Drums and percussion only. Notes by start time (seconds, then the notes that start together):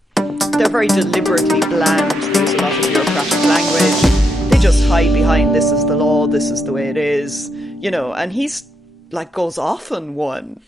0.17 kick, closed hi-hat, mid tom
0.41 open hi-hat
0.53 closed hi-hat
0.65 kick, closed hi-hat
0.89 open hi-hat, mid tom
1.01 closed hi-hat
1.13 kick, closed hi-hat, mid tom
1.26 closed hi-hat
1.38 open hi-hat
1.50 closed hi-hat, mid tom
1.62 kick, closed hi-hat
1.86 open hi-hat, mid tom
1.98 closed hi-hat
2.10 kick, closed hi-hat, mid tom
2.34 open hi-hat, mid tom
2.47 closed hi-hat
2.59 kick, closed hi-hat, mid tom
2.83 open hi-hat, mid tom
2.95 closed hi-hat
3.07 kick, closed hi-hat, mid tom
3.19 closed hi-hat, mid tom
3.31 open hi-hat, mid tom
3.43 closed hi-hat, mid tom
3.55 kick, closed hi-hat, mid tom
3.62 mid tom
3.68 mid tom
3.74 mid tom
3.80 open hi-hat, mid tom
3.86 mid tom
3.92 closed hi-hat, mid tom
3.98 mid tom
4.04 kick, snare
4.52 kick, crash